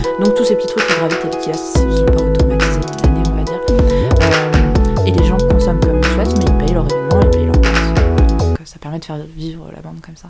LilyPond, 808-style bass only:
\new Staff \with { instrumentName = "808-style bass" } { \clef bass \time 4/4 \key fis \dorian \tempo 4 = 140 r1 | gis,,8. gis,,8. gis,,8. fis,,16 r8 gis,,4 | r8 fis,,16 fis,,8 cis16 fis,8 r8 fis,,8 e,,8 fis,8 | e,,8 fis,,16 e,,8 gis,,16 b,,4 e,8 e,,4 |
r8 e,16 e,8. a,,4 e,8 a,,8 e,8 | }